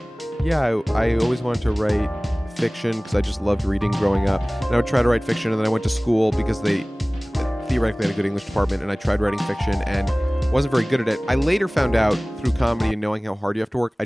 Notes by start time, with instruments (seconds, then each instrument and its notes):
Already playing: grand piano C#3 C#4 D#4 F4 C5, upright piano C5
0.18 upright piano A#4, closed hi-hat
0.40 kick
0.51 closed hi-hat
0.87 upright bass C2, grand piano D#3 C#4 D#4 F4 C5, upright piano G#4, kick, closed hi-hat
1.20 snare, closed hi-hat
1.54 upright bass C#2, kick, closed hi-hat
1.76 closed hi-hat
1.88 upright bass D#2, grand piano F3 D#4 F4 G4, kick, closed hi-hat
1.93 grand piano C5
1.99 grand piano D5
2.24 upright bass D2, kick, snare, closed hi-hat
2.56 snare, closed hi-hat
2.92 closed hi-hat
3.12 upright bass D2, kick
3.24 closed hi-hat
3.59 kick, closed hi-hat
3.81 upright bass A#1, grand piano A#5 D6
3.93 upright bass D2, grand piano G5 A#5, snare, closed hi-hat
4.13 grand piano F5 A5, kick
4.27 upright bass C2, grand piano D#5 G5, kick, closed hi-hat
4.49 grand piano D5 F5, closed hi-hat
4.60 grand piano C#3 C#4 D#4 F4, upright piano C5, kick, closed hi-hat
4.64 grand piano C5
4.97 kick, closed hi-hat
5.29 snare, closed hi-hat
5.65 upright piano A#4, closed hi-hat
5.85 kick
5.97 closed hi-hat
6.32 grand piano C#3 C#4 D#4 F4 C5, upright piano G#4, kick, closed hi-hat
6.65 snare, closed hi-hat
7.00 kick, closed hi-hat
7.21 closed hi-hat
7.34 grand piano D#3 D#4 F4 G4, kick, closed hi-hat
7.38 grand piano C5
7.44 grand piano D5
7.70 kick, snare, closed hi-hat
8.02 snare, closed hi-hat
8.38 open hi-hat
8.58 kick
8.69 closed hi-hat
9.05 kick, closed hi-hat
9.27 grand piano A#5 D6
9.38 grand piano G5 A#5, snare, closed hi-hat
9.59 grand piano F5 A5, kick
9.72 grand piano D#5 G5, kick, closed hi-hat
9.94 grand piano D5 F5, kick, closed hi-hat
10.05 upright bass C#2, grand piano C#3 C#4 D#4 F4, analog synth pad G#3 C#4 D#4 F4 C5, upright piano C5, kick, closed hi-hat
10.10 grand piano C5
10.42 kick, closed hi-hat
10.75 snare, closed hi-hat
11.10 upright piano A#4, closed hi-hat
11.30 kick
11.42 closed hi-hat
11.78 upright bass C2, grand piano D#3 C#4 D#4 F4 C5, upright piano G#4, kick, closed hi-hat
12.11 snare, closed hi-hat
12.45 upright bass C#2, kick, closed hi-hat
12.67 closed hi-hat
12.79 upright bass D#2, grand piano F3 D#4 F4 G4, analog synth pad A#3 D#4 F4 G4 D5, kick, closed hi-hat
12.84 grand piano C5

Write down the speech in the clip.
yeah, I, I always wanted to write fiction because I just loved reading growing up, and I would try to write fiction, and then I went to school because they uh, theoretically had a good English department, and I tried writing fiction and wasn't very good at it. I later found out through comedy and knowing how hard you have to work, I